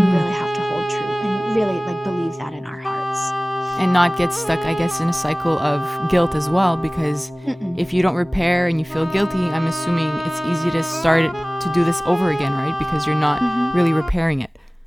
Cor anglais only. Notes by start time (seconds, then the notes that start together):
Already playing: G#4
2.85 G4
4.37 A#4
4.45 G#4
4.91 G4
8.89 D#4
10.93 F4
11.33 G#4
11.43 G4
12.13 G#4
12.43 G4
14.01 F4